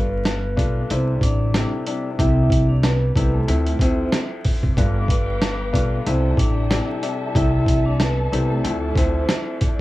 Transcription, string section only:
4.76 B4 F5 G5 D6
6.04 A4 E5 G5 A5
8.63 D5

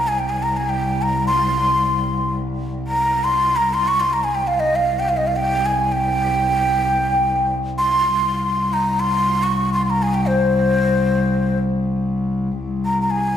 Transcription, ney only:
0.08 G#5
0.19 G5
0.29 G#5
0.43 A#5
0.57 G#5
0.69 G5
1.02 A#5
1.27 C6
2.87 A#5
3.24 C6
3.56 A#5
3.74 C6
3.88 C#6
4.00 C6
4.13 A#5
4.24 G#5
4.35 G5
4.47 F5
4.60 D#5
4.76 F5
4.99 G5
5.09 F5
5.17 D#5
5.27 F5
5.37 G5
5.66 G#5
5.92 G5
7.78 C6
8.73 A#5
9.00 C6
9.43 C#6
9.73 C6
9.86 C6
9.90 A#5
10.03 G#5
10.14 G5
10.27 C5
12.86 A#5
13.02 A#5
13.11 G#5

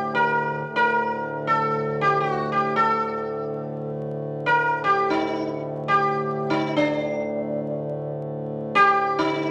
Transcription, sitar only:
Already playing: G4
0.15 A#4
0.76 A#4
1.47 A4
2.01 G4
2.20 F#4
2.52 G4
2.76 A4
4.46 A#4
4.84 G4
5.10 D#4
5.88 G4
6.50 D#4
6.76 D4
8.75 G4
9.18 D#4

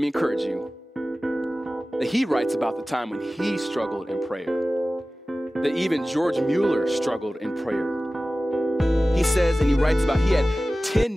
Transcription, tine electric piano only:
0.15 C4 E4 A4 B4
0.96 C4 E4 A4 B4
1.23 C4 E4 A4 B4
1.66 C4 E4 A4 B4
1.93 C4 E4 A4 B4
2.31 D4 E4 G4 B4
3.12 D4 E4 G4 B4
3.39 D4 E4 G4 B4
3.81 D4 E4 G4 B4
4.08 D4 E4 G4 B4
4.47 C4 F4 A4 C5
5.28 C4 F4 A4 C5
5.55 C4 F4 A4 C5
5.98 C4 F4 A4 C5
6.24 C4 F4 A4 C5
6.36 C4 E4 G4 B4
6.63 C4 E4 G4 B4
7.44 C4 E4 G4 B4
7.71 C4 E4 G4 B4
8.14 C4 E4 G4 B4
8.52 C4 E4 G4 B4
8.80 C4 E4 A4 B4
9.61 C4 E4 A4 B4
9.88 C4 E4 A4 B4
10.30 C4 E4 A4 B4
10.57 C4 E4 A4 B4
10.96 D4 E4 G4 B4

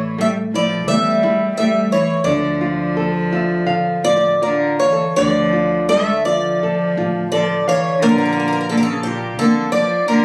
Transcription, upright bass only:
Already playing: A1
0.87 E2
1.23 E2
2.25 D2
3.67 A1
4.04 A1
5.18 D2
6.62 A1
6.97 A1
8.03 A#1
9.40 F2
9.73 F2

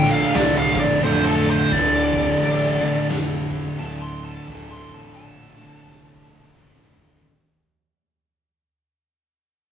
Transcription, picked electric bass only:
Already playing: A#1
0.35 C2
0.75 A#1
1.04 F1
1.72 D1
2.40 A1
3.10 F1
3.80 D1
4.48 D1
4.89 A1
5.16 A#1
5.84 C2
6.26 A#1
6.53 F1

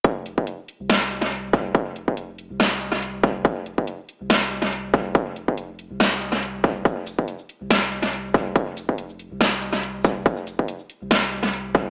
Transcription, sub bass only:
0.04 F1
0.80 C2
1.75 F1
2.08 F1
2.51 C2
3.45 F1
4.21 C2
5.15 F1
5.48 F1
5.91 C2
6.85 F1
7.61 C2
8.56 F1
8.89 F1
9.32 C2
10.26 F1
11.02 C2

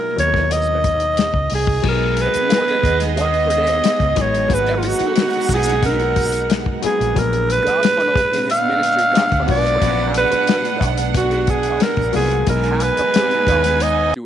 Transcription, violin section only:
1.84 B3 G#4 D#5
4.50 B3 D#4 F#5
8.48 B3 D4 F#5
12.47 B3 D#4 G#5

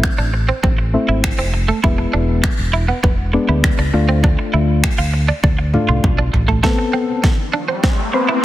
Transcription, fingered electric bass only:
0.19 A1
0.64 A1
1.09 G#1
1.39 F1
1.84 E1
2.14 E1
2.59 E1
3.04 E1
3.49 D2
3.79 C#2
3.94 D2
4.54 D2
4.99 D2
5.44 D2
5.89 C2
6.04 B1
6.34 A1

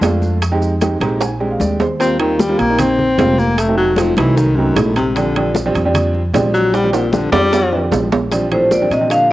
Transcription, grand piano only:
0.02 A3 C4 D4 F4
0.52 G#3 C4 D#4 G4
0.81 G#3 C4 D#4 G4
1.02 G#3 C4 D#4 G4 A#5
1.22 G#5
1.40 G#3 C4 D4 G4
1.51 F5
1.60 D5
1.80 C5
1.99 G3 A#3 C4 F4
2.20 G3 A#3 C4 F4
2.49 G3 A#3 C4 F4
2.70 G3 A#3 C4 D#4
3.19 G3 A#3 C4 F4
3.68 F#3 A3 C4 D#4
3.99 F#3 A3 C4 D#4
4.18 F#3 A3 C4 D#4
4.58 F#3 A3 C4 D#4
5.17 F3 G3 C4 D4
5.36 F3 G3 C4 D4
5.66 F3 G3 C4 D4
5.85 F3 G3 C4 D4
6.35 F3 G3 C4 D4
6.84 F3 G3 C4 D4
7.14 F3 G3 C4 D4
7.33 F3 G3 C4 D4
7.72 F3 G3 C4 D4
8.32 F3 G3 C4 D4
8.51 F3 G3 C4 D4
8.82 F3 G3 C4 D4
9.01 F3 G3 C4 D4

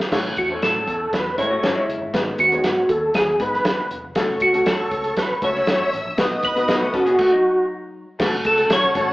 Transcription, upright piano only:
0.11 A2 C#4 E4 A4 C#5
0.50 C#4 E4 A4 C#5
1.38 C#4 E4 A4 C5
1.46 C#5
2.13 G#2 B3 D#4 G#4 B4
2.52 B3 D#4 G#4 C#5
3.40 B3 D#4 G#4 B4
4.15 A3 C#4 F#4 A4
4.53 A3 C#4 F#4 A4
5.41 A3 C#4 F#4 A4
6.17 B2 B3 D#4 F#4 B4
6.56 B3 D#4 F#4 B4
8.19 A3 C#4 F#4 G#4
8.27 A4
8.94 A3 C#4 F#4 A4

